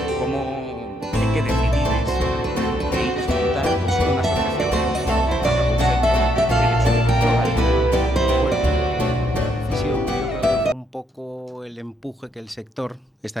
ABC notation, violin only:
X:1
M:3/4
L:1/8
Q:"Swing" 1/4=168
K:G
V:1 name="Violin"
z4 z D | E2 A A2 F- | F D C D F F | G2 B B2 A- |
A F F F A E | F2 A A2 G | A2 d _B2 C | E2 G E2 F- |
F4 z2 | z6 |]